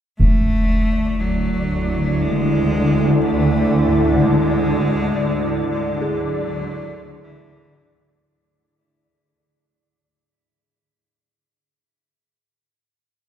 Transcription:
0.19 D2 D3 A3 E4 D5, concert bass drum
1.20 F#3
2.22 G#3
3.22 A3
3.84 G#2 D5
4.21 G#3
5.71 G#3
6.02 G#4
6.22 F#3
7.24 E3

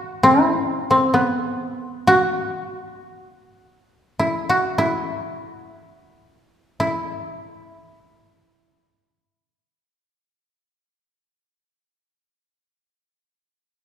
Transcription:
Already playing: F#4
0.23 E4
0.91 C4
1.14 B3
2.07 F#4
2.84 G4
3.00 F#4
3.26 G4
3.42 F#4
4.19 E4
4.49 F#4
4.78 E4
6.80 E4

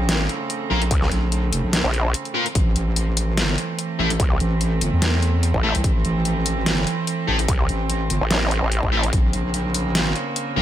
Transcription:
Already playing: A#1 C#3 A3 C4
0.04 A1
0.09 snare, closed hi-hat
0.29 closed hi-hat
0.50 closed hi-hat
0.70 A#1 A#3 F4 A#4
0.82 closed hi-hat
0.91 C#2, kick, closed hi-hat
1.02 snare
1.11 A#1, closed hi-hat
1.32 closed hi-hat
1.53 F1, open hi-hat
1.64 A#1
1.73 snare, closed hi-hat
1.84 A#1
1.94 closed hi-hat
2.14 closed hi-hat
2.25 closed hi-hat
2.35 A#3 F4 A#4
2.46 closed hi-hat
2.55 A1 E3 A3 C4, kick, closed hi-hat
2.76 A1, closed hi-hat
2.96 closed hi-hat
3.17 open hi-hat
3.33 G#1
3.37 snare, closed hi-hat
3.58 closed hi-hat
3.79 closed hi-hat
3.99 A1 A3 E4 A4
4.10 closed hi-hat
4.20 C2, kick, closed hi-hat
4.40 A1, closed hi-hat
4.61 closed hi-hat
4.81 G1, open hi-hat
4.93 E2
5.02 snare, closed hi-hat
5.22 closed hi-hat
5.43 closed hi-hat
5.54 A1, kick
5.63 A3 E4 A4
5.75 C2, closed hi-hat
5.84 A1, kick, closed hi-hat
6.05 A1, closed hi-hat
6.25 closed hi-hat
6.46 open hi-hat
6.62 G#1
6.66 snare, closed hi-hat
6.87 closed hi-hat
7.07 closed hi-hat
7.28 A1 A3 E4 A4
7.39 closed hi-hat
7.48 C2, kick, closed hi-hat
7.69 A1, closed hi-hat
7.90 closed hi-hat
8.10 G1, open hi-hat
8.21 A1
8.31 snare, closed hi-hat
8.51 closed hi-hat
8.62 A1
8.72 closed hi-hat
8.83 A1, kick
8.92 A3 E4 A4
9.03 closed hi-hat
9.13 A#1 C#3 A#3, kick, closed hi-hat
9.33 A#1, closed hi-hat
9.54 closed hi-hat
9.74 open hi-hat
9.90 A1
9.95 snare, closed hi-hat
10.16 closed hi-hat
10.36 closed hi-hat
10.56 A#1 A#3 F4 A#4

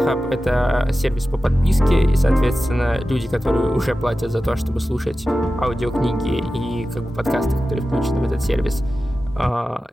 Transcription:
Already playing: A#1 C4 D4
0.00 F4 A#4
0.46 F1
1.45 F1
1.80 C4 D#4 G4 A4
2.30 C4 D#4 G4 C5
2.44 C2
2.94 G#1
3.45 A1 C4 E4 G4 A4
4.44 D2
5.26 A#3 D4 F4 A4, muted upright bass stroke
5.43 G1
5.94 A#3 D4 F4 A4
6.26 D2
6.43 A#1
7.26 A#3 D4 E4 G4
7.43 C2
7.92 A#3 D4 E4 G4
8.43 G1
9.43 F1

